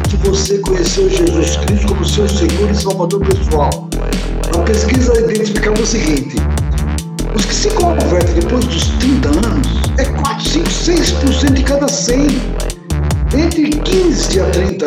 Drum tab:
HH |x-x-x-x-x--xx-x-|x-x-x-x-x--xx-x-|x-x-x-x-x--xx-x-|x-x-x-x-x--xx-x-|
SD |--------o-------|--------o-------|--------o-------|--------o-------|
BD |o---------------|o---------------|o---------------|o---------------|

HH |x-x-x-x-x--xx-x-|x-x-x-x-x--xx-x-|x-x-x-x-x--xx-x-|x-x-x-x-x--xx-x-|
SD |--------o-------|--------o-------|--------o-------|--------o-------|
BD |o---------------|o-----o---o-----|o---------------|o---------------|

HH |x-x-x-x-x--xx-x-|
SD |--------o-------|
BD |o---------------|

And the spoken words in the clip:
que você conheceu Jesus Cristo como seu Senhor e Salvador pessoal? A pesquisa identificava o seguinte: os que se convertem depois dos 30 anos é 4, 5, 6% de cada 100. Entre 15 a 30